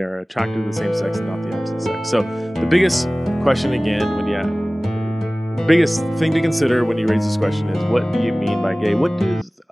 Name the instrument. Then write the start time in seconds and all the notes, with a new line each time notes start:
nylon-string guitar
0.39 A2
0.76 E3
1.14 A3
1.52 C4
1.86 A4
2.20 A3
2.56 E2
2.92 B2
3.26 G#3
3.64 D4
4.00 G#4
4.43 G#3
4.84 A2
5.21 A3
5.58 E3
5.97 C4
6.32 E4
6.68 E3
7.08 G#2
7.42 D3
7.75 F3
8.13 B3
8.47 F4
8.85 F3
9.21 A2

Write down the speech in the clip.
are attracted to the same sex and not the opposite sex. So the biggest question again, when you biggest thing to consider when you raise this question is, what do you mean by gay? What does